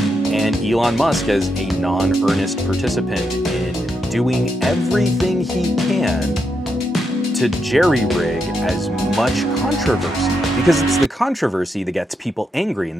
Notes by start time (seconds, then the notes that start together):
Already playing: C#4
0.10 G#3 B3 D#4 F#4
0.25 G#1, closed hi-hat
0.39 closed hi-hat
0.53 F#1 A#3 C#4 E4 F#4, kick, closed hi-hat
0.83 F#1 C#4, snare, closed hi-hat
0.98 A#3 C#4 E4 F#4, closed hi-hat
1.12 F#1, snare, closed hi-hat
1.41 F#1, closed hi-hat
1.56 A#3 C#4 E4 F#4, closed hi-hat
1.70 F#1, kick, closed hi-hat
2.00 F#1 A#3 C#4 E4 F#4, closed hi-hat
2.14 closed hi-hat
2.28 F#2, snare, closed hi-hat
2.43 A#3 C#4 E4 F#4
2.58 F#1, closed hi-hat
2.73 closed hi-hat
2.87 B1 F#3 B3 D#4 F#4, kick, closed hi-hat
3.16 B1, snare, closed hi-hat
3.30 F#3 B3 D#4 F#4, closed hi-hat
3.45 B1, snare, closed hi-hat
3.74 B1 D#4, closed hi-hat
3.89 F#3 B3 D#4 F#4, kick, closed hi-hat
4.03 B1, kick, closed hi-hat
4.33 B1 F#3 B3 D#4 F#4, closed hi-hat
4.48 closed hi-hat
4.62 F#1 B3, snare, closed hi-hat
4.77 F#3 B3 D#4 F#4
4.91 B1, closed hi-hat
5.06 closed hi-hat
5.20 C#2 G#3 B3 C#4 E4, kick, closed hi-hat
5.49 C#2 B3, closed hi-hat
5.64 G#3 B3 C#4 E4, closed hi-hat
5.78 C#2, snare, closed hi-hat
6.07 C#2, closed hi-hat
6.22 G#3 B3 C#4 E4, closed hi-hat
6.36 C#2, kick, closed hi-hat
6.66 C#2 G#3 B3 C#4 E4, kick, closed hi-hat
6.80 closed hi-hat
6.95 snare, closed hi-hat
7.09 G#3 B3 C#4 E4
7.24 closed hi-hat
7.39 closed hi-hat
7.53 G#1 G#3 B3 D#4 F#4 B4 F#5 G#5, kick, closed hi-hat, riser
7.82 G#1, closed hi-hat
7.96 G#3 B3 D#4 F#4, closed hi-hat
8.10 G#1, kick, snare, closed hi-hat
8.40 G#1 D#4, closed hi-hat
8.55 G#3 B3 D#4 F#4, closed hi-hat
8.69 G#1, kick, closed hi-hat
8.98 G#1 G#3 B3 D#4 F#4, closed hi-hat
9.13 snare, closed hi-hat
9.27 G#2 C#4, kick, snare, closed hi-hat
9.42 G#3 B3 D#4 F#4
9.56 G#1, closed hi-hat
9.71 closed hi-hat
9.86 F#1 A#3 C#4 E4 F#4 C#5 A#5, kick, closed hi-hat
10.00 snare
10.15 F#1 C#4, closed hi-hat
10.30 A#3 C#4 E4 F#4, closed hi-hat
10.44 F#1, kick, snare, closed hi-hat
10.74 F#1, closed hi-hat
10.88 A#3 C#4 E4 F#4, closed hi-hat